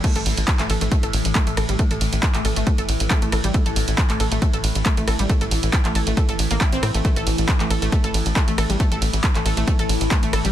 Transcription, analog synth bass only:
X:1
M:4/4
L:1/16
Q:1/4=137
K:Cmix
V:1 name="Analog synth bass" clef=bass
z A,,, A,,, A,,, z A,,, A,,, A,,, z A,,, A,,, A,,, z A,,, A,,, A,,, | z A,,, A,,, A,,, z A,,, A,,, A,,, z A,,, A,,, A,,, z A,,, A,,, A,,, | z A,,, A,,, A,,, z A,,, A,,, A,,, z A,,, A,,, A,,, z A,,, A,,, A,,, | z A,,, A,,, A,,, z A,,, A,,, A,,, z A,,, A,,, A,,, z A,,, A,, A,,, |
z A,,, A,,, A,,, z A,,, A,,, A,,, z A,,, A,,, A,,, z A,,, A,,, A,,, | z A,,, A,,, A,,, z A,,, A,,, A,,, z A,,, A,,, A,,, z A,,, A,,, A,,, |]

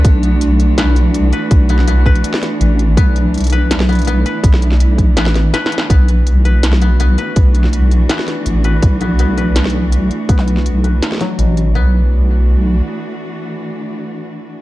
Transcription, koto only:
X:1
M:4/4
L:1/8
Q:1/4=164
K:Bm
V:1 name="Koto"
B3 z B, z2 B | z B, B, B4 z | B, z2 B z B, B, B- | B3 z B, z B z |
B, z2 B z B, B, B- | B3 z B, z2 B | z B, B, B4 z | B, z2 B z F, B,, z |
B, z6 z | z8 |]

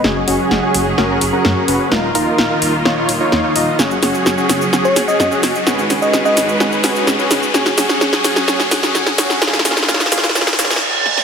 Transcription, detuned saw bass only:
X:1
M:4/4
L:1/8
Q:1/4=128
K:F#
V:1 name="Detuned saw bass" clef=bass
F,,, F,,, F,,, F,,, F,,, F,,, F,, F,,, | D,,, D,,, D,,, D,,, D,,, D,,, D,, D,,, | F,,, F,,, F,,, F,,, F,,, F,,, F,, F,,, | G,,, G,,, G,,, G,,, G,,, G,,, G,, G,,, |
F,,, F,,, F,,, F,,, F,,, F,,, F,, F,,, | D,,, D,,, D,,, D,,, D,,, D,, z2 |]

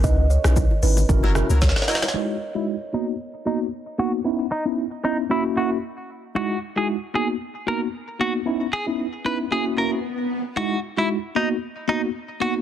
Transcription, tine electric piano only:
X:1
M:4/4
L:1/16
Q:"Swing 16ths" 1/4=114
K:B
V:1 name="Tine electric piano"
[CDEB]2 z [CDEB] z2 [CDEB]2 [CEFA]2 [CEFA]2 z4 | [G,DEF]2 z [G,DEF] z2 [A,B,DF]2 z2 [A,B,DF]2 z2 [A,B,DF]2 | [B,CDE]2 z [B,CDE] z2 [B,CDE]2 [A,CEF]2 [A,CEF]2 z4 | [G,DEF]2 z [G,DEF] z2 [A,B,DF]2 z2 [A,B,DF]2 z2 [A,B,DF]2 |
[B,CDE]2 z [B,CDE] z2 [B,CDE]2 [A,CEF]2 [A,CEF]2 z4 | [G,DEF]2 z [G,DEF] z2 [A,B,DF]2 z2 [A,B,DF]2 z2 [A,B,DF]2 |]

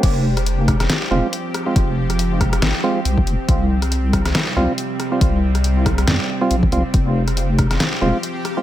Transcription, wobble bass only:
X:1
M:4/4
L:1/16
Q:"Swing 16ths" 1/4=139
K:Fm
V:1 name="Wobble bass" clef=bass
F,,,8 z2 F,,, z4 z | F,,,8 A,,, z3 C,,2 F,,, z | C,,8 z2 C,, z4 z | C,,8 F,, z3 B,,,2 C,, z |
F,,,8 z2 F,,, z4 z |]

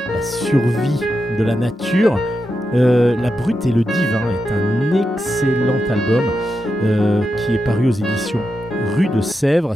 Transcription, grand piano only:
X:1
M:3/4
L:1/8
Q:"Swing" 1/4=174
K:Ebm
V:1 name="Grand piano"
B,,,2 [G,A,DEF] z [G,A,DEF] z | B,,,2 [G,A,DEF] z [G,A,DEF] z | B,,,2 [G,A,DEF] z [G,A,DEF] z | B,,,2 [G,A,DEF] z [G,A,DEF] z |
B,,,2 [G,A,DEF] z [G,A,DEF] z | B,,,2 [G,A,DEF] z [G,A,DEF] z | [B,,,B,,]2 [G,A,DEF] z [G,A,DEF] z | B,,,2 [G,A,DEF] z [G,A,DEF] z |
B,,,2 [G,A,DEF] z [G,A,DEF] z |]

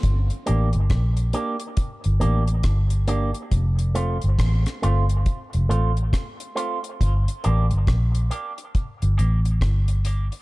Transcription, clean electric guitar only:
X:1
M:4/4
L:1/8
Q:"Swing 16ths" 1/4=69
K:Gm
V:1 name="Clean electric guitar"
z [B,DG] z [B,DG] z [B,DG] z [B,DG] | z [A,CF] z [A,CF] z [A,CF] z [A,CF] | z [B,DG] z [B,DG] z [B,DG] z [B,DG] |]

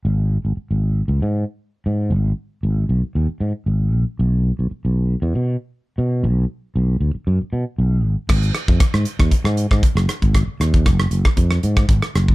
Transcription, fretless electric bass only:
X:1
M:4/4
L:1/16
Q:"Swing 16ths" 1/4=117
K:G#dor
V:1 name="Fretless electric bass" clef=bass
G,,,3 G,,, z G,,,3 C,, G,,2 z3 G,,2 | G,,,2 z2 G,,,2 B,,, z D,, z G,, z G,,,2 A,,, z | B,,,3 B,,, z B,,,3 =E,, B,,2 z3 B,,2 | B,,,2 z2 B,,,2 =D,, z F,, z B,, z B,,,2 G,,, z |
G,,,2 z E,, z G,, z D,, z G,,2 G,, z F,,, z G,,,- | G,,, z D,,2 F,,,2 F,,, z E,,2 G,,2 G,,, z F,,,2 |]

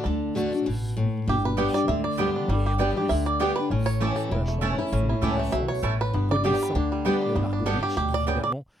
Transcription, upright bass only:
X:1
M:4/4
L:1/8
Q:"Swing" 1/4=197
K:Glyd
V:1 name="Upright bass" clef=bass
D,,4 A,,,4 | G,,,4 D,,4 | G,,,4 D,,4 | A,,,4 E,,,4 |
A,,,2 C,,2 B,,,2 A,,,2 | G,,,4 D,,4 | G,,,4 D,,4 |]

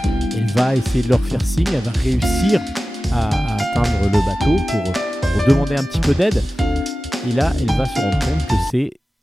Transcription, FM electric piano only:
X:1
M:4/4
L:1/8
Q:"Swing 16ths" 1/4=110
K:Ddor
V:1 name="FM electric piano"
[G,B,DE]8 | [A,CDF]8 | [B,DEG]8 | [CDFA]4- [CDFA] [CDFA]3 |]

